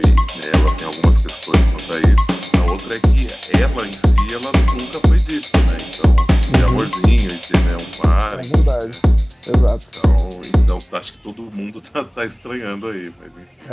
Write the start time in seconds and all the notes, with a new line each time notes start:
0.03 kick, closed hi-hat, tambourine, shaker
0.17 tambourine, high woodblock, shaker
0.28 open hi-hat
0.42 closed hi-hat, tambourine, shaker
0.53 kick, snare, closed hi-hat, tambourine, shaker
0.67 tambourine, high woodblock, shaker
0.78 open hi-hat
0.93 closed hi-hat, tambourine, shaker
1.03 kick, closed hi-hat, tambourine, shaker
1.17 tambourine, shaker
1.29 open hi-hat
1.42 closed hi-hat, tambourine, shaker
1.54 kick, snare, closed hi-hat, tambourine, shaker
1.68 tambourine, shaker
1.78 open hi-hat
1.92 closed hi-hat, tambourine, shaker
2.04 kick, closed hi-hat, tambourine, shaker
2.18 tambourine, high woodblock, shaker
2.29 snare, open hi-hat
2.43 closed hi-hat, tambourine, shaker
2.54 kick, snare, closed hi-hat, tambourine, shaker
2.68 tambourine, high woodblock, shaker
2.79 open hi-hat
2.93 closed hi-hat, tambourine, shaker
3.04 kick, closed hi-hat, tambourine, shaker
3.18 open hi-hat, tambourine, shaker
3.29 open hi-hat
3.43 closed hi-hat, tambourine, shaker
3.54 kick, snare, closed hi-hat, tambourine, shaker
3.68 tambourine, shaker
3.79 open hi-hat
3.93 closed hi-hat, tambourine, shaker
4.04 kick, closed hi-hat, tambourine, shaker
4.18 tambourine, high woodblock, shaker
4.29 open hi-hat
4.43 closed hi-hat, tambourine, shaker
4.54 kick, snare, closed hi-hat, tambourine, shaker
4.68 tambourine, high woodblock, shaker
4.79 open hi-hat
4.93 closed hi-hat, tambourine, shaker
5.04 kick, closed hi-hat, tambourine, shaker
5.18 tambourine, shaker
5.29 open hi-hat
5.43 closed hi-hat, tambourine, shaker
5.54 kick, snare, closed hi-hat, tambourine, shaker
5.68 tambourine, shaker
5.79 open hi-hat
5.93 closed hi-hat, tambourine, shaker
6.04 kick, closed hi-hat, tambourine, shaker
6.18 tambourine, high woodblock, shaker
6.29 kick, snare, open hi-hat
6.43 closed hi-hat, tambourine, shaker
6.54 kick, snare, closed hi-hat, tambourine, shaker
6.68 tambourine, high woodblock, shaker
6.79 open hi-hat
6.93 closed hi-hat, tambourine, high woodblock, shaker
7.04 kick, closed hi-hat, tambourine, shaker
7.18 open hi-hat, tambourine, shaker
7.29 open hi-hat
7.43 closed hi-hat, tambourine, shaker
7.54 kick, snare, closed hi-hat, tambourine, shaker
7.68 tambourine, shaker
7.79 open hi-hat
7.93 closed hi-hat, tambourine, shaker
8.04 kick, tambourine, shaker
8.18 tambourine
8.29 shaker
8.43 tambourine, shaker
8.54 kick, tambourine, shaker
8.68 tambourine
8.80 shaker
8.93 tambourine, shaker
9.04 kick, tambourine, shaker
9.18 tambourine
9.30 shaker
9.43 tambourine, shaker
9.54 kick, tambourine, shaker
9.68 tambourine
9.80 shaker
9.93 tambourine, shaker
10.04 kick, tambourine, shaker
10.18 tambourine
10.30 shaker
10.43 tambourine, shaker
10.54 kick, tambourine, shaker
10.68 tambourine
10.80 shaker